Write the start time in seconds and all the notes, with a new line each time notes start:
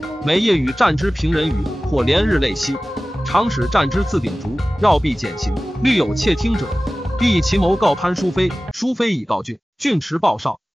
Already playing: D#4
0.03 A#4 C5 F#5, closed hi-hat, muted conga
0.21 muted fingered electric bass stroke, snare
0.35 muted fingered electric bass stroke, snare, closed hi-hat, high conga
0.54 C2, muted clean electric guitar stroke
0.67 A#4 C5 F#5, closed hi-hat, muted conga
0.86 C2, muted clean electric guitar stroke, low conga
1.00 muted clean electric guitar stroke, kick, closed hi-hat
1.19 G#1, muted clean electric guitar stroke, kick
1.32 G#4 A#4 C5 F#5, snare, open hi-hat, low conga
1.50 F#1, muted clean electric guitar stroke, kick
1.66 F#4, snare, closed hi-hat, high conga
1.83 G#1, muted clean electric guitar stroke, kick, high conga
1.98 F1 D#4 A#4 C5 F#5, closed hi-hat
2.16 F#1, muted clean electric guitar stroke, kick, snare
2.31 G#1 G#4, kick, closed hi-hat, muted conga
2.50 snare
2.63 A#4 C5 F#5, closed hi-hat, muted conga
2.75 C5
2.82 muted fingered electric bass stroke, snare, closed hi-hat
2.96 B4, muted fingered electric bass stroke, snare, closed hi-hat, high conga
3.14 C2 C5, muted clean electric guitar stroke
3.28 A#4 C5 F#5, snare, closed hi-hat, muted conga, low conga
3.47 C2, muted clean electric guitar stroke
3.61 muted clean electric guitar stroke, kick, closed hi-hat, low conga
3.79 G#1, muted clean electric guitar stroke
3.94 A#4 C5 F#5, kick, snare, open hi-hat
4.12 F#1, muted clean electric guitar stroke
4.27 snare, closed hi-hat, high conga
4.44 G#1, muted clean electric guitar stroke, high conga
4.58 F1 A#4 C5 F#5, kick, closed hi-hat
4.77 F#1, muted clean electric guitar stroke, snare
4.92 G#1, kick, closed hi-hat, muted conga
5.10 snare
5.24 G#4 A#4 C5 F#5, closed hi-hat, muted conga
5.43 muted fingered electric bass stroke, kick
5.56 F#4, muted fingered electric bass stroke, snare, closed hi-hat, high conga
5.75 C2, muted clean electric guitar stroke
5.89 D#4 A#4 C5 F#5, closed hi-hat, muted conga
6.08 C2, muted clean electric guitar stroke, low conga
6.22 G#4, muted clean electric guitar stroke, kick, closed hi-hat
6.41 G#1, muted clean electric guitar stroke, kick
6.54 A#4 C5 F#5, snare, open hi-hat, low conga
6.66 C5
6.72 F#1, muted clean electric guitar stroke, kick
6.87 B4, snare, closed hi-hat, high conga
7.05 G#1, muted clean electric guitar stroke, kick, closed hi-hat, high conga
7.09 C5
7.19 F1 A#4 C5 F#5, closed hi-hat
7.38 F#1, muted clean electric guitar stroke, kick
7.52 G#1 G#3, kick, closed hi-hat, muted conga
7.70 muted clean electric guitar stroke, snare
7.84 F#3 A#4 C5 F#5, closed hi-hat, muted conga
8.03 muted fingered electric bass stroke
8.18 muted fingered electric bass stroke, muted clean electric guitar stroke, snare, closed hi-hat, high conga
8.36 C2, muted clean electric guitar stroke
8.50 F#3 A#4 C5 F#5, snare, closed hi-hat, low conga
8.68 G#3, muted clean electric guitar stroke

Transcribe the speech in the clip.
每夜与战之平人语，或连日泪息。常使战之自秉烛，绕臂减刑，虑有窃听者。帝以其谋告潘淑妃，淑妃以告郡，郡持报少。